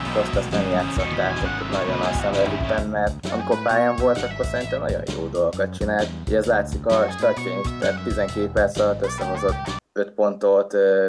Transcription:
Already playing: E5
0.05 B1 E2 B2, open hi-hat
0.33 B1, kick, open hi-hat
0.50 G#1 E2 C#3, snare, open hi-hat
0.79 E2 C#3, open hi-hat
0.97 E1 E2 B2 C#6, kick, snare
1.11 B5, high tom
1.25 E1
1.30 G#5
1.35 snare
1.41 G#1 E2 C#3, kick
1.46 F#5
1.60 E5
1.69 E2 C#3, snare
1.75 C#5, mid tom
1.86 D2 E2 B2 B4
2.02 G#4, snare
2.15 G#1, kick
2.19 F#4
2.31 G#1 E2 C#3 E4, snare
2.45 floor tom
2.60 E2 C#3, kick
2.69 floor tom
2.77 D2, kick, closed hi-hat
3.07 kick, closed hi-hat
3.23 F#2 F#4, snare, closed hi-hat
3.39 G#4
3.51 A2 B4, closed hi-hat
3.68 B2 C#5, closed hi-hat
3.97 B2 E5, kick, closed hi-hat
4.15 G#1 F#5, snare, closed hi-hat
4.31 E5
4.43 A1, kick, closed hi-hat
4.54 snare
4.60 A1, closed hi-hat
4.88 kick, closed hi-hat
5.07 C#2, snare, closed hi-hat
5.35 E2, closed hi-hat
5.52 F#2, closed hi-hat
5.81 F#2, kick, closed hi-hat
5.98 E2, snare, closed hi-hat
6.27 D2, kick, closed hi-hat
6.43 D2, closed hi-hat
6.72 kick, closed hi-hat
6.89 F#2 F#4, snare, closed hi-hat
7.08 G#4
7.18 A2, closed hi-hat
7.22 B4
7.36 B2 C#5, closed hi-hat
7.64 B2 E5, kick, closed hi-hat
7.82 F#2 F#5, snare, closed hi-hat
7.97 E5
8.10 E1, kick, closed hi-hat
8.28 E1, closed hi-hat
8.57 kick, closed hi-hat
8.75 G#1, snare, closed hi-hat
9.03 B1 D5, closed hi-hat
9.18 D2 G4, closed hi-hat
9.35 D5
9.48 C#2 G4, kick, closed hi-hat
9.65 B1 D5, snare, closed hi-hat

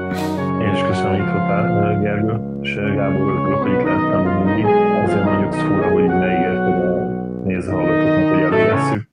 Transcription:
Already playing: F#2 F#3 F#4 F#5
0.15 D#3 D#4 D#5
0.37 C#3 C#4 C#5
0.63 C#3 C#4 C#5
0.90 F#3 F#4 F#5
1.16 C#2 F3 F4 F5
2.81 C#3 C#4 C#5
3.62 B1 B2 B3 B4
3.84 D#3 D#4 D#5
4.24 F3 F4 F5
4.44 D#3 D#4 D#5
4.63 G#3 G#4 G#5
5.04 F3 F4 F5
5.24 D#4 D#5
5.28 D#3
5.51 D#3 D#4 D#5
5.80 G#3 G#4 G#5
6.06 F#3 F#4 F#5
7.69 D#3 D#4 D#5
8.50 A1 A2 A3 A4
8.72 C#3 C#4 C#5

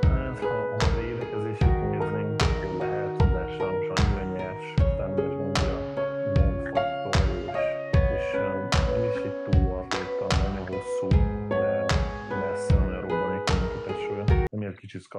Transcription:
Already playing: G#2 B3 G#4 B4
0.03 D#4, kick
0.42 G#4 B4
0.81 D#4 A#4, kick, clap
1.21 G#4
1.61 D#3 F#4 A#4, kick
2.00 D#4 A#4
2.41 G#4 A#4, kick, clap
2.80 D#4 F#4
3.20 F#4 A#4, kick
3.60 A#4
3.98 F#4, kick, clap
4.39 A#4
4.78 C#3 C#5, kick
5.17 C#4 G#4
5.57 C#5, kick, clap
5.97 C#4 C#5
6.36 F4, kick
6.75 C#5 F5
7.14 F4, kick, clap
7.48 F5
7.54 C#5 D#5
7.93 B3 B4 C#5, kick
8.34 C#4 B4
8.73 B4 C#5, kick, clap
9.15 C#4
9.53 F#4, kick
9.93 B4, clap
10.32 F#4, kick, clap
10.72 B4
11.11 G#2 G#4, kick
11.51 B3 C#5
11.90 G#4, kick, clap
12.30 B3 B4
12.70 D#4, kick
13.10 G#4 B4
13.49 D#4 A#4, kick, clap
13.89 G#4
14.28 D#3 F#4 A#4, kick

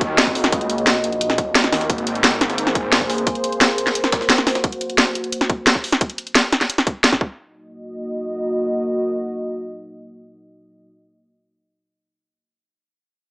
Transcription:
Already playing: D#2 A#3 F#4 D#5
0.01 kick, closed hi-hat
0.18 F1, snare, closed hi-hat
0.27 kick, snare
0.35 snare, closed hi-hat, open hi-hat
0.44 snare, closed hi-hat
0.52 C#2, kick, closed hi-hat
0.61 closed hi-hat
0.70 closed hi-hat
0.78 closed hi-hat
0.87 snare, closed hi-hat
0.95 snare
1.04 A#1, closed hi-hat
1.12 closed hi-hat
1.21 closed hi-hat
1.30 snare
1.38 D#1, kick, closed hi-hat
1.55 snare, closed hi-hat
1.64 snare
1.72 D#2, snare, closed hi-hat, open hi-hat
1.81 snare, closed hi-hat
1.90 G#1 A#3 G#4 C5, kick, closed hi-hat
1.98 closed hi-hat
2.07 closed hi-hat
2.15 closed hi-hat
2.24 G#1, snare, closed hi-hat
2.41 G#1, snare, closed hi-hat
2.50 snare, closed hi-hat
2.58 closed hi-hat
2.67 snare
2.75 kick, closed hi-hat
2.92 A#1, snare, closed hi-hat
3.01 kick, snare
3.10 snare, closed hi-hat, open hi-hat
3.18 closed hi-hat
3.27 kick, closed hi-hat
3.35 closed hi-hat
3.44 closed hi-hat
3.52 closed hi-hat
3.61 snare, closed hi-hat
3.70 snare
3.78 closed hi-hat
3.87 snare, closed hi-hat
3.95 F#4, closed hi-hat
4.04 snare
4.12 kick, snare, closed hi-hat
4.21 snare
4.30 snare, closed hi-hat
4.38 snare
4.47 snare, closed hi-hat, open hi-hat
4.55 snare, closed hi-hat
4.64 kick, closed hi-hat
4.72 closed hi-hat
4.81 closed hi-hat
4.90 closed hi-hat
4.98 snare, closed hi-hat
5.15 closed hi-hat
5.24 closed hi-hat
5.32 closed hi-hat
5.41 snare
5.50 kick, closed hi-hat
5.67 snare, closed hi-hat
5.75 kick
5.84 open hi-hat
5.92 snare, closed hi-hat
6.01 kick, closed hi-hat
6.10 closed hi-hat
6.18 closed hi-hat
6.27 closed hi-hat
6.35 snare, closed hi-hat
6.52 snare, closed hi-hat
6.61 snare, closed hi-hat
6.70 closed hi-hat
6.78 snare
6.87 kick, closed hi-hat
7.04 snare, closed hi-hat
7.12 kick, snare
7.21 A#3 F#4 D#5, kick

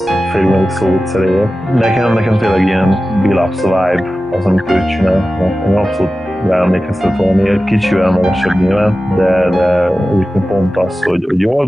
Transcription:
Already playing: C#3 C#4 F4 A#4 A#5
0.07 F2 G#5
0.47 C3
0.86 C4
1.27 C5
1.66 F4
1.83 G5
2.05 C5
2.43 F2 G#5
2.83 C3
3.22 C4
3.58 C5
3.96 F4
4.33 C5
4.67 D#2 F5
5.12 D#3
5.48 C4
5.84 C5 D#5
6.25 G4
6.63 C5
7.01 C#2 F5
7.43 G#3
7.83 C#4 C5
8.24 C2 G5
8.68 E3
9.11 C#4 A#4
9.50 F2 G#5
9.98 C3
10.42 C4
10.87 G#4

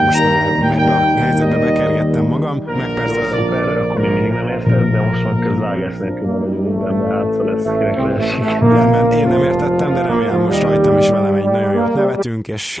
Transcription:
Already playing: D#2 D#3 G3 A#3 A#4 G5
0.14 D#3 G3 A#3 A#4 A#5
0.63 G5
0.77 D#3 G3 A#3 A#4 G5
1.41 D#3 G3 A#3 A#4 D#5
2.68 A#1 D3 F3 A#3 A#4
3.32 D3 F3 A#3 A#4 D5
3.97 D3 F3 A#3 A#4
4.32 A#4
4.49 F4
4.65 A#2 D3 F3 A#3 A#4
5.35 A#3
5.68 C4
6.01 F3 D4
6.24 A#3
6.35 D#4
6.47 G3
6.67 A1 A3
7.65 A1 A3
7.96 C2 C4
8.19 A1 A3
8.40 A1 A3
8.61 A#1 A#2 A#3
9.24 F1 F3 F4
9.87 F1 F3 F4
10.08 A#1 A#3
10.29 F1 F3 F4
10.49 D#2 G3 A#4 D#5
11.44 G3
11.74 A#3
11.97 G3
12.18 G3

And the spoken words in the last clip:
Most már ebbe a helyzetbe bekergettem magam, meg persze... Jó, szuper, akkor még mindig nem érted, de most már kezd vágás nélkül maradjon így benne, hát lesz, akinek leesik. Rendben, én nem értettem, de remélem most rajtam és velem egy nagyon jót nevetünk, és